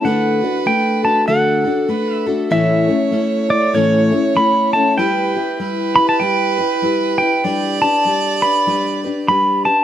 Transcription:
0.04 0.41 D3 medium
0.04 0.42 A3 medium
0.04 0.42 D4 medium
0.04 0.41 F#4 medium
0.04 0.40 A4 medium
0.04 1.24 B4 medium
0.04 0.66 F#5 medium
0.41 0.66 D4 soft
0.41 0.66 F#4 soft
0.41 0.66 A4 soft
0.66 1.03 A3 medium
0.66 1.03 D4 soft
0.66 1.02 A4 medium
0.66 1.04 G5 medium
1.03 1.27 D4 soft
1.03 1.28 F#4 soft
1.03 1.27 A4 soft
1.03 1.27 A5 medium
1.27 1.65 D3 medium
1.27 1.65 A3 medium
1.27 1.65 D4 medium
1.27 1.65 F#4 medium
1.27 1.91 A4 medium
1.27 1.63 A4 medium
1.27 2.15 F#5 medium
1.64 1.88 D4 soft
1.64 1.89 F#4 soft
1.64 1.89 A4 soft
1.88 2.26 A3 soft
1.88 2.26 D4 soft
1.88 2.26 F#4 soft
1.88 2.25 A4 medium
1.88 2.28 B4 medium
2.15 2.52 E5 medium
2.26 2.51 D4 soft
2.26 2.51 F#4 soft
2.26 2.52 A4 medium
2.26 2.51 A4 medium
2.50 2.88 A2 medium
2.50 2.88 E3 medium
2.50 2.88 A3 medium
2.50 2.88 C#4 medium
2.50 2.87 E4 medium
2.50 2.86 A4 medium
2.50 4.97 C#5 medium
2.50 3.46 E5 medium
2.87 3.10 A3 soft
2.87 3.11 C#4 soft
2.87 3.12 E4 soft
2.87 3.12 A4 soft
3.11 3.49 A3 soft
3.11 3.49 C#4 soft
3.11 3.49 E4 medium
3.11 3.48 A4 medium
3.49 3.73 A3 soft
3.49 3.74 E4 soft
3.49 3.74 A4 soft
3.49 3.75 D5 medium
3.73 4.11 A2 medium
3.73 4.11 E3 medium
3.73 4.11 A3 medium
3.73 4.12 C#4 medium
3.73 4.11 E4 medium
3.73 4.10 A4 medium
3.73 4.38 C#5 medium
4.11 4.34 A3 soft
4.11 4.35 C#4 soft
4.11 4.36 E4 soft
4.11 4.36 A4 soft
4.35 4.72 A3 soft
4.35 4.73 C#4 medium
4.35 4.73 E4 medium
4.35 4.72 A4 soft
4.35 4.73 B5 medium
4.73 4.97 A3 soft
4.73 4.98 C#4 soft
4.73 4.97 E4 soft
4.73 4.98 A4 soft
4.73 4.98 A5 medium
4.97 5.35 G3 medium
4.97 5.35 E4 medium
4.97 5.35 G4 medium
4.97 5.55 B4 medium
4.97 5.33 B4 medium
4.97 5.99 G5 medium
5.35 5.59 E4 soft
5.35 5.60 G4 soft
5.35 5.59 B4 soft
5.59 5.96 G3 soft
5.59 5.97 E4 soft
5.59 5.96 G4 medium
5.59 7.45 B4 medium
5.59 5.94 B4 soft
5.95 6.20 E4 soft
5.95 6.21 G4 soft
5.95 6.20 B4 soft
5.95 6.08 B5 medium
6.09 6.21 A5 medium
6.20 6.58 G3 medium
6.20 6.58 E4 medium
6.20 6.58 G4 medium
6.20 6.57 B4 medium
6.20 7.17 G5 medium
6.58 6.82 E4 soft
6.58 6.83 G4 soft
6.58 6.82 B4 soft
6.82 7.19 G3 soft
6.82 7.20 E4 soft
6.82 7.20 G4 medium
6.82 7.19 B4 medium
7.18 7.44 G4 soft
7.18 7.44 B4 soft
7.18 7.81 G5 medium
7.23 7.44 E4 soft
7.44 7.81 G3 medium
7.44 7.82 D4 medium
7.44 7.81 G4 medium
7.44 7.80 B4 medium
7.44 9.66 D5 medium
7.81 8.05 D4 soft
7.81 8.05 G4 soft
7.81 8.06 B4 soft
7.81 8.45 A5 medium
8.05 8.43 G3 soft
8.05 8.43 D4 soft
8.05 8.42 G4 soft
8.05 8.41 B4 medium
8.42 8.66 D4 soft
8.42 8.67 G4 soft
8.42 8.67 B4 soft
8.42 9.00 B5 medium
8.67 9.04 G3 medium
8.67 9.05 D4 medium
8.67 9.04 G4 medium
8.67 9.03 B4 medium
9.04 9.28 D4 soft
9.04 9.29 G4 soft
9.04 9.29 B4 soft
9.28 9.66 G3 soft
9.28 9.66 D4 medium
9.28 9.65 G4 medium
9.28 9.64 B4 medium
9.28 9.65 B5 medium
9.65 9.84 D4 soft
9.65 9.84 G4 soft
9.65 9.84 B4 soft
9.65 9.84 A5 medium

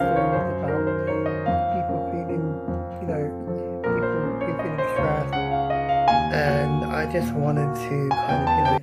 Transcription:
0.00 0.38 C#2 soft
0.00 0.37 F3 soft
0.00 0.37 C#4 soft
0.00 0.38 A#4 medium
0.00 0.33 C5 medium
0.00 0.16 C#5 medium
0.00 0.17 F5 medium
0.16 0.34 C#5 medium
0.33 0.69 F#2 soft
0.33 0.70 C5 medium
0.68 1.05 D#3 soft
0.68 1.05 D#4 soft
0.68 0.88 A#4 medium
0.87 1.08 C5 medium
1.07 1.44 D#3 soft
1.07 1.44 D#4 soft
1.07 1.44 A#4 soft
1.07 1.27 C#5 medium
1.26 1.46 D#5 medium
1.46 1.86 F2 soft
1.46 3.46 F5 medium
1.88 2.25 F3 soft
1.88 2.25 C#4 soft
1.88 2.25 A#4 soft
2.29 2.64 F3 soft
2.29 2.64 C#4 soft
2.29 2.64 A#4 soft
2.68 3.06 F2 soft
3.07 3.43 F3 soft
3.07 3.44 C4 soft
3.07 3.44 A4 soft
3.47 3.83 F3 soft
3.47 3.83 C4 soft
3.47 3.83 A4 soft
3.84 4.23 A#1 soft
3.84 4.04 A#4 medium
4.03 4.42 C5 medium
4.24 4.94 C#4 soft
4.24 4.95 A#4 soft
4.41 4.61 C#5 medium
4.59 4.79 D#5 medium
4.78 4.97 C5 medium
4.96 5.34 C#2 soft
4.96 5.34 C#5 medium
5.33 6.06 C#4 soft
5.33 6.06 G#4 soft
5.33 5.52 F#5 medium
5.51 5.71 F5 medium
5.70 5.90 D#5 medium
5.89 6.09 F5 medium
6.08 6.46 D#2 soft
6.08 6.46 G#5 medium
6.46 7.16 A#3 soft
6.46 7.16 F#4 soft
6.46 8.13 F#5 medium
7.20 7.56 A#2 medium
7.57 8.28 A#3 soft
7.57 8.28 F#4 soft
8.11 8.30 G#5 medium
8.29 8.65 E2 medium
8.29 8.48 G5 medium
8.47 8.66 A5 medium
8.65 8.78 C4 soft
8.65 8.78 G4 soft
8.65 8.78 G5 medium

